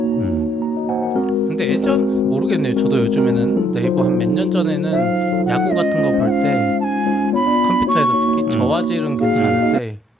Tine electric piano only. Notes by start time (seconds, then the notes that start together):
Already playing: A#3 D#4 F#4 C#5
0.62 A#5
0.77 F#4 D#5
0.89 C5 F#5 G#5
1.03 A#4 F#5
1.15 G#3 C4 F#4 A#4
1.69 G#3 C4 F#4 C5
1.83 G#3 C4 F#4 A#4
2.76 G#3 C4 F#4 A#4
3.17 G#3 C4 F#4 A#4
3.56 F#3 D#4 F4 A4
3.83 F#3 D#4 F4 C5
3.97 F#3 D#4 F4 C5
4.91 F#3 D#4 F4 C5
5.32 F#3 D#4 F4 A4
5.71 G#3 C#4 F4 C5
5.98 G#3 C#4 F4 C5
6.13 G#3 C#4 D#4 C5
6.20 F4
7.06 G#3 C#4 F4 C5
7.32 B3 D4 F4 C#5
7.46 B3 D4 F4 D5
7.86 A#3 D#4 F#4 C#5
8.13 A#3 D#4 F#4 C#5
8.28 A#3 D#4 F#4 C#5
9.20 A#3 D#4 F#4 G#4
9.60 A#3 D#4 F#4 D#5
9.74 G#3 C4 F#4 A#4